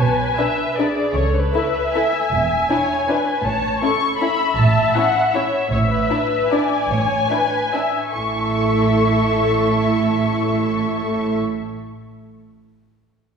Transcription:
0.00 B1 B2 B4 G#5
0.38 D4 B4 E5
0.78 D4 G#4 B4 D5
1.15 C#2 C#3 A4 C#5
1.34 B4
1.54 E4 A4 E5
1.95 E4 A4 G#5
2.32 E1 E2
2.70 D4 E4 C#5
3.08 D4 E4 B4
3.44 A1 A2 C#5 A5
3.82 C#4 E4 A4 C#6
4.20 C#4 E4 E5 B5
4.57 A1 A2 A5
4.96 C#4 E4 F#5
5.34 C#4 E4 C#5 E5
5.71 A1 A2 C#5 E5
5.89 B4
6.10 D4 E4
6.51 D4 E4 D5 G#5
6.89 A1 A2 C#5
7.30 D4 E4 B4
7.72 D4 E4 E5
8.14 A1 A2 A3 E4 A4 E5 C#6

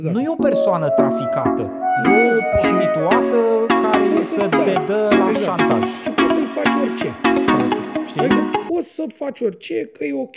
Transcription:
0.16 F#5
0.39 A#3 C#4 E4 F#4 C#5
0.51 D#5
0.87 E5
0.98 A#3 C#4 E4 F#4
1.10 E5
1.45 A#3 C#4 E4 F#4
1.81 F#5
2.04 A#3 C#4 E4 G#4 F#5
2.40 D#5
2.52 D#5
2.63 A#3 C#4 E4 G#4
2.76 E5
2.99 C#5
3.11 A#3 C#4 E4 F#4
3.70 A#3 C#4 E4 F#4
3.93 A#3 C#4 E4 F#4
4.05 muted clean electric guitar stroke
4.17 D#4
4.41 E4
4.52 A#3 C#4 E4 G#4, muted clean electric guitar stroke
4.76 F#4
5.11 A#3 C#4 D#4 E4 F#4
5.35 C#4
5.59 A#3 C#4 E4 F#4, muted clean electric guitar stroke
5.71 A#3
5.83 F#4
5.95 muted clean electric guitar stroke
6.06 D#4
6.18 A#3 C#4 E4 F#4
6.30 E4
6.42 muted clean electric guitar stroke
6.65 A#3 C#4 E4 F#4
7.01 D#4
7.24 A#3 C#4 E4 F#4
7.36 C#4
7.48 G#3 B3 D#4 F#4, muted clean electric guitar stroke
7.60 B3
7.72 G#4
7.84 muted clean electric guitar stroke
7.96 D#4
8.19 F#4
8.31 G#3 B3 D#4 F#4, muted clean electric guitar stroke
8.54 G#4

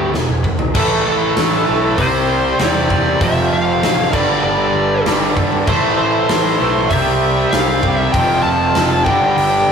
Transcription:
Already playing: D2 E2 B2 E3
0.13 E1 E2 B2, snare
0.29 mid tom
0.44 G#1 E2 B2, kick
0.59 floor tom
0.74 A1 A2 E3 A3 E4 A4 B4, kick, crash
1.06 A1 A4
1.36 A1, snare, open hi-hat
1.66 B1 A2 E3 A3
1.97 C2 C3 G3 C4 G4 C5 D5, kick, open hi-hat
2.59 E2 D5, snare, open hi-hat
2.90 C3 G3 C4, kick
3.20 F1 F2 C3 F3 C4 E5, kick, open hi-hat
3.52 F1 F5
3.82 A1, snare, open hi-hat
4.12 G1 G2 D3 G3 D4 A4 D5, kick, crash
4.44 G1 D5
4.74 G1
5.05 G1 G2 D3 G3, snare, open hi-hat
5.37 G#1, kick
5.66 A1 A2 E3 A3 E4 C5, kick, crash
5.98 A1 C5
6.29 A1, snare, open hi-hat
6.59 B1 A2 E3 A3
6.90 C2 C3 G3 C4 G4 D5 E5, kick, open hi-hat
7.50 C2 F5, snare, open hi-hat
7.83 C3 G3 C4, kick
7.96 E5
8.12 F1 F2 C3 F3 G5, kick, open hi-hat
8.43 F1 A5
8.75 F1, snare, open hi-hat
9.04 G1 G2 D3 G3 D4 A4 G5, kick
9.37 G1 G5, open hi-hat
9.68 G1

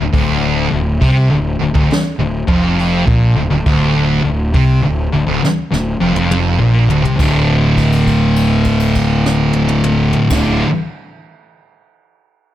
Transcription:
Already playing: D2
0.00 D1
0.13 D1 D2, kick, open hi-hat
0.71 D1 D2
1.01 C2 C3, kick, open hi-hat
1.31 D1 D2
1.61 D1 D2
1.75 D1 D2, kick
1.90 muted fingered electric bass stroke, muted distorted electric guitar stroke, snare, open hi-hat
2.18 D1 D2
2.47 F1 F2, kick
2.79 open hi-hat
3.06 A#1 A#2, kick
3.36 D1 D2
3.50 D1 D2
3.66 D1 D2, kick, open hi-hat
4.23 D1 D2
4.54 C2 C3, kick, open hi-hat
4.82 D1 D2
5.12 D1 D2
5.27 D1 D2
5.42 muted distorted electric guitar stroke, muted fingered electric bass stroke, snare
5.71 D1 D2, snare
6.00 F1 F2
6.14 F1 F2, high tom
6.31 mid tom
6.59 A#1 A#2
6.89 D1 D2, floor tom
7.03 C2 C3, floor tom
7.17 D1 D2 A2, kick, crash
7.21 D3
7.77 kick, crash
7.92 crash
8.07 kick, crash
8.36 crash
8.65 kick, crash
8.80 crash
8.95 kick, crash
9.26 snare
9.53 high tom
9.68 mid tom
9.84 mid tom
10.13 floor tom
10.30 D1 D2 A2, kick, snare, crash
10.35 D3

